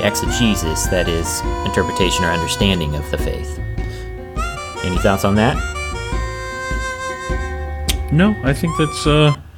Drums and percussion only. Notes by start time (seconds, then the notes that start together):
0.26 kick
0.85 kick
1.44 kick
2.02 kick
2.61 kick
3.19 kick
3.78 kick
4.36 kick
4.95 kick
5.54 kick
6.12 kick
6.71 kick
7.29 kick
7.88 kick
8.47 kick
9.06 kick